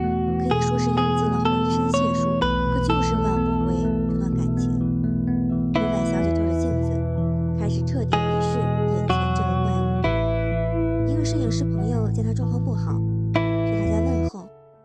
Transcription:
Already playing: E2 B2 E3 A3 B3 F#4
0.04 A3
0.28 E3
0.51 B2 G#4
0.75 B3
0.98 E3 G#4
1.22 A3
1.45 B3 A4
1.71 E3
1.94 A3 C#5
2.18 E3
2.42 B1 B4
2.67 B2
2.89 E3 A4
3.13 A3
3.37 B3
3.61 E3
3.85 A3
4.09 E3
4.33 B2
4.57 B3
4.81 E3
5.04 A3
5.28 B3
5.52 E3
5.76 E3 A3 E4
6.00 E3
6.23 E2
6.71 B2
7.18 E3
7.66 B2
8.13 E3 G#3 G#4
8.61 B2
9.09 E2 F#3 F#4
9.56 B2
10.04 A1 A2 E3 E4
10.52 E3
10.99 A2
11.47 E3
11.95 A2
12.42 E3
12.90 A2
13.36 E3 E4
13.85 E2

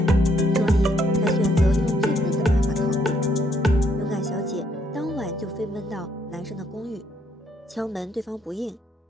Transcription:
Already playing: E3 G3 G4 B4
0.08 E3 G3 C4 G4 B4, kick, cross-stick, high conga, low conga, shaker
0.25 shaker
0.38 E3 G3 C4 G4, low conga, shaker
0.55 A4 C5, high conga, shaker
0.68 kick, cross-stick, high conga, shaker
0.84 E3 G3 C4 G4 B4 D5, shaker
0.98 C5 E5, shaker
1.14 high conga, shaker
1.27 E3 G3 C4 G4 A4 C5, cross-stick, low conga, shaker
1.44 high conga, shaker
1.57 D3 A3 B3 G4, kick, shaker
1.74 shaker
1.88 shaker
2.03 D3 A3 B3 G4, cross-stick, shaker
2.16 shaker
2.32 shaker
2.46 D3 A3 B3 G4, kick, cross-stick, shaker
2.63 shaker
2.76 D3 A3 B3 G4, shaker
2.93 shaker
3.06 cross-stick, shaker
3.22 D3 A3 B3 G4, shaker
3.36 shaker
3.52 shaker
3.65 D3 A3 B3 G4, kick, cross-stick, shaker
3.82 shaker

